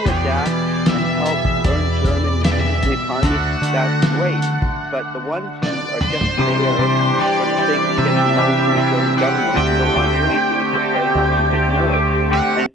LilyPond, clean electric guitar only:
\new Staff \with { instrumentName = "Clean electric guitar" } { \time 4/4 \key c \lydian \tempo 4 = 76 <e, b, e g b g'>1 | <d a d' fis'>1 | <c e g d' g'>8 <e g d' g'>16 <g d' g'>16 <c e g d' g'>8 <e g d' g'>16 <g d' g'>8 <g d' g'>16 <e g d' g'>16 <g d' g'>16 <c e g d' g'>16 <g d' g'>16 <e g d' g'>8 | <d a c' g'>8 <d a c' g'>16 <a c' g'>16 <d a c' g'>8 <d a c' g'>16 <a c' g'>8 <a c' g'>16 <d a c' g'>16 <a c' g'>16 <d a c' g'>16 <a c' g'>16 <d a c' g'>8 | }